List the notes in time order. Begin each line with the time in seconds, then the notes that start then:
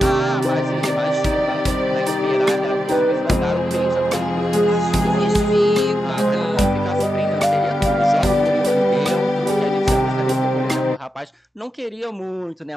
Already playing: G4
0.00 C3 D#3 C4 D4 G4 D5, kick, closed hi-hat
0.05 G4
0.43 D#4 C5, closed hi-hat
0.83 C3 D5, cross-stick, closed hi-hat
1.24 D#4 D5, kick, closed hi-hat
1.65 D#3 G3 C4 D4 G4 C5, kick, closed hi-hat
2.06 D#4 G4, closed hi-hat
2.47 G3, cross-stick, closed hi-hat
2.88 C4 D4 D#4 G4, closed hi-hat
2.92 B4
3.11 C5
3.28 F2 C3 F3 G#3 G#4, kick, closed hi-hat
3.32 C4 G#4
3.71 G#3 C5, closed hi-hat
4.11 F4 G#4, cross-stick, closed hi-hat
4.53 G#3 G#4, closed hi-hat
4.93 C3 F3 G#3 C4 G#4, kick, closed hi-hat
5.35 G#3, kick, closed hi-hat
5.76 C4, cross-stick, closed hi-hat
6.16 F3 G#3 C4 G#4 C5, closed hi-hat
6.41 B4
6.57 G2 D3 G3 B3 G4, kick, closed hi-hat
6.62 G4
6.99 G3 D#5, closed hi-hat
7.40 D4 F5, cross-stick, closed hi-hat
7.80 G3, kick, closed hi-hat
7.85 F5
8.22 D3 G3 B3 D4 G4 D5, kick, closed hi-hat
8.44 cross-stick
8.64 G3 B4, closed hi-hat
9.05 B3, cross-stick, closed hi-hat
9.46 G3 B3 D4 G4 G#4, closed hi-hat
9.63 G#4
9.71 G4
9.87 C3 D#3 C4 D#4, kick, closed hi-hat
9.92 G4
10.28 C4 C5, closed hi-hat
10.69 D#4, cross-stick, closed hi-hat